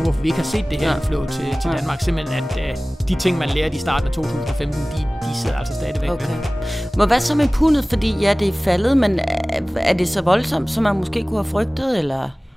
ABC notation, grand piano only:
X:1
M:4/4
L:1/16
Q:1/4=122
K:Eb
V:1 name="Grand piano"
[B,CEGB] z [B,CEGB]2 z2 [B,CEGB]4 z6 | [B,CEGB] z2 [B,CEGB]3 z3 [B,CEGB]3 z4 | [F,B,EFB] z [F,B,EFB]2 z2 [F,B,EFB]4 z6 | [F,B,EFB] z2 [F,B,EFB]3 z3 [F,B,EFB]3 z4 |
[B,EGB]16- | [B,EGB]16 |]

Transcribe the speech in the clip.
hvorfor vi ikke har set det her ja. inflow til, til ja. Danmark. Simpelthen, at øh, de ting, man lærte i starten af 2015, de, de sidder altså stadigvæk okay. ved. Men hvad så med pundet? Fordi ja, det er faldet, men er det så voldsomt, som man måske kunne have frygtet, eller...